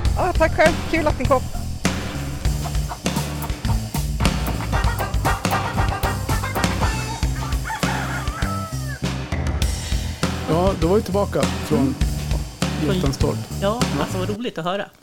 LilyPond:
<<
  \new Staff \with { instrumentName = "Picked electric bass" } { \clef bass \time 4/4 \key d \mixolydian \tempo 4 = 100 e,,8 e,,8 e,,8 e,,8 e,,8 e,,8 e,,8 cis,8 | d,4 d,4 a,8 d,8 d,8 a,,8 | g,,8 g,,8 g,,8 g,,8 g,,8 g,,8 g,,8 b,,8 | c,4 c,4 g,8 c,8 c,8 c,8 |
e,,8 e,,8 e,,8 e,,8 e,,8 e,,8 e,,8 e,,8 | d,4 d,4 a,8 d,8 d,8 a,,8 | }
  \new DrumStaff \with { instrumentName = "Drums" } \drummode { \time 4/4 <hho bd>8 <hho bd>8 <hho sn>8 hho16 bd16 <hho bd>8 hho8 <hho sn>8 hho8 | <hho bd>16 sn16 <hho bd>8 <hho sn>8 hho16 <bd sn>16 <hho bd>8 hho8 <hho sn>8 hho8 | <hho bd>8 <hho bd>8 <hho sn>8 hho16 bd16 <hho bd>8 hho8 <hho sn>8 hho8 | <hho bd>16 sn16 <hho bd>8 <hho sn>8 hho16 bd16 <hho bd>8 hho8 sn8 toml16 tomfh16 |
<cymc hho bd>8 <hho bd>8 <hho sn>8 hho16 <bd sn>16 <hho bd>8 hho8 <hho sn>8 hho8 | <hho bd>16 sn16 <hho bd>8 <hho sn>8 hho16 bd16 <hho bd>8 hho8 <hho sn>8 hho8 | }
>>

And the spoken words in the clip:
ja, tack själv, kul att ni kom. Ja, då var vi tillbaka från Mm. ja, Hjältanstorp. Ja, Ja. alltså vad roligt att höra.